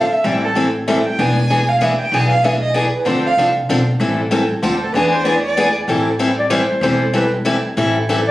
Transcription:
Already playing: violin F5
0.13 violin E5
0.24 upright bass A1, steel-string acoustic guitar E3 G3 C4 E4 A4, violin D5
0.44 violin A4
0.55 steel-string acoustic guitar E3 G3 C4 E4 A4
0.88 steel-string acoustic guitar E3 G3 C4 E4 A4, violin E5
1.06 violin G5
1.19 upright bass E1, steel-string acoustic guitar E3 B3 D4 G#4, violin G#5
1.50 steel-string acoustic guitar E3 B3 D4 G#4
1.69 violin F5
1.81 steel-string acoustic guitar E3 B3 D4 G#4, violin E5
2.00 violin G5
2.12 upright bass B1, steel-string acoustic guitar E3 B3 D4 G#4, violin G#5
2.30 violin F5
2.44 steel-string acoustic guitar E3 B3 D4 G#4, violin E5
2.62 violin D#5
2.74 steel-string acoustic guitar E3 B3 D4 G#4, violin D5
2.94 violin B4
3.05 upright bass D2, steel-string acoustic guitar D3 F3 C4 D4 A4, violin C5
3.26 violin F5
3.37 upright bass C2, steel-string acoustic guitar D3 F3 C4 D4 A4
3.69 upright bass B1, steel-string acoustic guitar D3 F3 C4 D4 A4
4.00 upright bass A1, steel-string acoustic guitar E3 G3 C4 E4 A4
4.31 steel-string acoustic guitar E3 G3 C4 E4 A4
4.62 upright bass D2, steel-string acoustic guitar D3 F3 C4 D4 A4, violin C5
4.81 violin A4
4.93 upright bass E2, steel-string acoustic guitar E3 B3 D4 G#4, violin B4
5.12 violin C5
5.24 steel-string acoustic guitar E3 B3 D4 G#4, violin D5
5.43 violin D5
5.57 steel-string acoustic guitar E3 B3 D4 G#4
5.88 upright bass A1, steel-string acoustic guitar E3 G3 C4 E4 A4
6.19 steel-string acoustic guitar E3 G3 C4 E4 A4
6.39 clarinet D5
6.50 steel-string acoustic guitar E3 G3 C4 E4 A4, clarinet C5
6.81 upright bass E1, steel-string acoustic guitar E3 G3 C4 E4 A4, clarinet C5
7.13 steel-string acoustic guitar E3 G3 C4 E4 A4, clarinet B4
7.45 steel-string acoustic guitar E3 G3 C4 E4 A4
7.77 upright bass A1, steel-string acoustic guitar E3 G3 C4 E4 A4
8.09 steel-string acoustic guitar E3 G3 C4 E4 A4

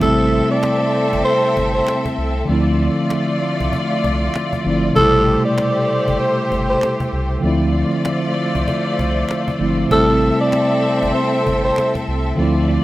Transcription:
Already playing: analog synth pad E6
0.00 sub bass A1, tine electric piano C3 G3 A3 C4, string section C4 A4 E5, analog synth pad A4 G5 C6, tenor saxophone A4, cajon bass
0.05 tine electric piano E4
0.33 cajon slap
0.51 tenor saxophone D5
0.63 finger snap, cajon slap
0.82 cajon slap
0.94 cajon slap
1.13 sub bass G1, cajon bass
1.24 tenor saxophone C5
1.44 cajon slap
1.57 sub bass G1, cajon bass
1.74 tenor saxophone C5
1.87 finger snap, cajon slap
2.05 cajon bass
2.18 sub bass C2
2.37 cajon slap
2.45 sub bass D2, tine electric piano D3 F3 A3, string section A3 F4 D5, analog synth pad D5 E5
2.49 tine electric piano C4 E4, cajon slap
2.80 cajon slap
2.98 cajon slap
3.10 finger snap, cajon slap
3.30 cajon slap
3.42 cajon slap
3.60 sub bass C2, cajon bass
3.73 cajon bass
3.91 cajon slap
4.04 sub bass C2, cajon bass
4.34 finger snap, cajon slap
4.53 cajon bass
4.64 sub bass G1, tine electric piano D3 F3 A3 C4 E4
4.84 cajon slap
4.93 sub bass A1, tine electric piano C3 G3 A3, string section A3 G4 C5, tenor saxophone A4, cajon bass
4.97 tine electric piano B2 E4, analog synth pad A4 G5 C6 E6
5.28 cajon slap
5.45 tenor saxophone D5, cajon slap
5.58 finger snap, cajon slap
5.77 cajon slap
5.89 cajon slap
6.08 sub bass G1, cajon bass
6.19 tenor saxophone C5, cajon slap
6.52 sub bass G1, cajon bass
6.69 tenor saxophone C5
6.81 finger snap, cajon slap
7.00 cajon bass
7.13 sub bass C2, cajon slap
7.32 cajon slap
7.40 sub bass D2, tine electric piano D3 F3 A3, string section A3 F4 D5
7.44 tine electric piano C4 E4, analog synth pad C5 E5 D6 E6, cajon slap
7.64 cajon slap
7.75 cajon slap
8.05 finger snap, cajon slap
8.24 cajon slap
8.37 cajon slap
8.55 sub bass C2, cajon bass
8.68 cajon bass
8.99 sub bass C2, cajon bass
9.29 finger snap, cajon slap
9.48 cajon bass
9.59 sub bass G1, tine electric piano D3 F3 A3 C4 E4
9.88 sub bass A1, tine electric piano C3 G3 A3, string section C4 A4 E5, tenor saxophone A4, cajon bass
9.92 tine electric piano C4 E4, analog synth pad A4 G5 C6
10.23 cajon slap
10.40 tenor saxophone D5
10.52 finger snap, cajon slap
10.84 cajon slap
11.03 sub bass G1, cajon bass
11.14 tenor saxophone C5
11.34 cajon slap
11.47 sub bass G1, cajon bass
11.64 tenor saxophone C5
11.76 finger snap, cajon slap
11.95 cajon bass
12.08 sub bass C2, cajon slap
12.26 cajon slap
12.35 sub bass D2, tine electric piano D3 F3 A3, string section A3 F4 D5, analog synth pad D5 E5, cajon slap
12.40 tine electric piano C4 E4
12.59 cajon slap
12.70 cajon slap

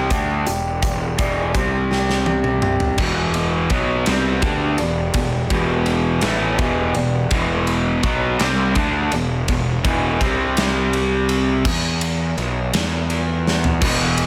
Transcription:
Already playing: steel-string acoustic guitar E2 G3 G4
0.10 picked electric bass D2, overdriven electric guitar D3 A3 D4, steel-string acoustic guitar G3, kick, closed hi-hat
0.46 picked electric bass E1, overdriven electric guitar E2 B2, steel-string acoustic guitar G4, closed hi-hat
0.82 picked electric bass E1, steel-string acoustic guitar E2, overdriven electric guitar E2 B2, kick, closed hi-hat
1.18 picked electric bass E1, overdriven electric guitar E2 B2 E3, steel-string acoustic guitar G3, kick, closed hi-hat
1.54 picked electric bass C2, overdriven electric guitar C3 G3 C4, steel-string acoustic guitar C3, kick, closed hi-hat
1.91 steel-string acoustic guitar G4, snare
2.10 snare
2.26 steel-string acoustic guitar G3, high tom
2.44 mid tom
2.62 steel-string acoustic guitar G4, mid tom
2.80 floor tom
2.98 picked electric bass E1, steel-string acoustic guitar E2, overdriven electric guitar E2 B2 E3, kick, crash
3.34 steel-string acoustic guitar B2, ride
3.70 picked electric bass B1, overdriven electric guitar B2 F#3 B3, kick, ride
4.06 picked electric bass C2, overdriven electric guitar C3 G3 C4, snare, ride
4.42 picked electric bass D2, overdriven electric guitar D3 A3 D4, steel-string acoustic guitar G4, kick, ride
4.78 picked electric bass E1, overdriven electric guitar E2 B2, steel-string acoustic guitar G3, ride
5.13 picked electric bass E1, steel-string acoustic guitar E2, overdriven electric guitar E2 B2, kick, ride
5.50 picked electric bass E1, overdriven electric guitar E2 B2 E3, steel-string acoustic guitar B2, kick, ride
5.86 steel-string acoustic guitar G3, ride
6.21 picked electric bass A1, overdriven electric guitar A2 E3 A3, steel-string acoustic guitar B3, snare, ride
6.58 picked electric bass E1, overdriven electric guitar E2 B2 E3, steel-string acoustic guitar G4, kick, ride
6.94 picked electric bass E1, overdriven electric guitar E2 B2, steel-string acoustic guitar G3, ride
7.30 picked electric bass E1, overdriven electric guitar E2 B2 E3, kick, ride
7.67 ride
8.03 picked electric bass B1, overdriven electric guitar B2 F#3 B3, kick, ride
8.38 picked electric bass C2, overdriven electric guitar C3 G3 C4, snare, ride
8.75 picked electric bass D2, overdriven electric guitar D3 A3 D4, kick, ride
9.12 picked electric bass E1, overdriven electric guitar E2 B2, ride
9.48 picked electric bass E1, overdriven electric guitar E2 B2, kick, ride
9.84 picked electric bass E1, overdriven electric guitar E2 B2 E3, kick, ride
10.20 picked electric bass C2, overdriven electric guitar C3 G3 C4, kick, ride
10.57 snare, ride
10.93 ride
11.29 ride
11.65 picked electric bass E2, kick, crash
12.01 ride
12.37 picked electric bass B1, ride
12.73 picked electric bass E2, snare, ride
13.10 ride
13.47 snare
13.64 floor tom
13.81 picked electric bass E1, overdriven electric guitar E2 B2 E3, kick, crash
14.18 ride

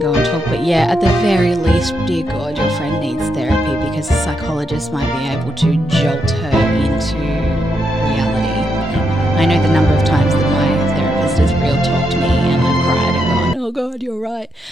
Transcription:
Already playing: french horn section A#4
0.14 double bass section A#1, cello section A#2, viola section G4, violin section D#5 F5
0.44 double bass section A#1, cello section A#2, french horn section F4, viola section G4, violin section D#5 F5
0.76 double bass section A#1, cello section A#2, viola section G4, violin section A#4 D#5
1.05 double bass section A#1, cello section A#2, viola section G4, violin section D#5 F5, taiko
1.36 double bass section A#1, cello section A#2, viola section G4, violin section D#5 F5
1.66 double bass section G#1, cello section G#2, french horn section C4, viola section C5, violin section C5 G#5, taiko
1.97 double bass section G#1, cello section G#2, viola section C5, violin section C5 G#5
2.27 double bass section G#1, cello section G#2, french horn section D4, violin section G#4 D#5, viola section C5
2.57 double bass section G#1, cello section G#2, violin section C5 G#5, viola section C5
2.88 double bass section G#1, cello section G#2, french horn section D#4, violin section C5 G#5, viola section C5
3.19 double bass section G#1, cello section G#2, violin section G#4 D#5, viola section C5
3.49 double bass section G#1, cello section G#2, violin section C5 G#5, viola section C5, taiko
3.80 double bass section G#1, cello section G#2, violin section C5 G#5, viola section C5
4.09 double bass section A#1, cello section A#2, french horn section D4, viola section A#4, violin section D5 F5, taiko
4.39 double bass section A#1, cello section A#2, viola section A#4, violin section D5 F5
4.70 double bass section A#1, cello section A#2, french horn section A#3, violin section A#4 D5, viola section A#4
5.00 double bass section A#1, cello section A#2, viola section A#4, violin section D5 F5
5.30 double bass section E1, cello section E2, french horn section B3, viola section G#4, violin section D5 E5
5.60 double bass section E1, cello section E2, viola section G#4, violin section B4 D5, taiko mid
5.92 double bass section E1, cello section E2, viola section B4, violin section D5 E5, taiko mid
6.22 double bass section E1, cello section E2, viola section G#4, violin section D5 E5, taiko low
6.52 double bass section A1, cello section A2, trombone section E3 C4, french horn section E3, viola section A3 E4, violin section E4 C5 E5, taiko, sub drop
7.44 taiko
7.73 french horn section A3, violin section A5
8.35 french horn section G3, violin section G5
8.80 french horn section F3, violin section F5
8.95 double bass section G1, cello section G2, french horn section G3, viola section D4, violin section G5, taiko
9.26 taiko low-mid
9.87 taiko
10.17 french horn section D3, violin section D5, taiko low-mid
10.77 french horn section E3, violin section E5
11.38 double bass section F1, cello section F2, french horn section F3, trombone section F3 A3, viola section A3 F4, violin section A4 C5 F5, taiko
11.68 taiko low-mid
12.29 taiko
12.59 french horn section C4, violin section C6, taiko low-mid
13.20 french horn section B2, violin section B5

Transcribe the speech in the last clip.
go and talk. But yeah, at the very least, dear God, your friend needs therapy because a psychologist might be able to jolt her into reality. Yep. I know the number of times that my therapist has real talked me and I've cried and gone, oh God, you're right.